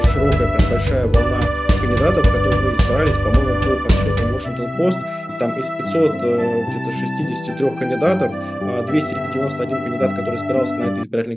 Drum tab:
SD |--o---o-|--o---o-|--------|--------|
FT |oooooooo|oooooooo|--------|--------|
BD |o-o-o-o-|o-o-o-o-|--------|--------|

SD |--------|
FT |--------|
BD |--------|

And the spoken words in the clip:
широкая, прям большая волна кандидатов, которые избирались, по-моему, по подсчетам Washington Post, там из 500 э, где-то 63 кандидатов, 291 а, кандидат, который избирался на этой избирательной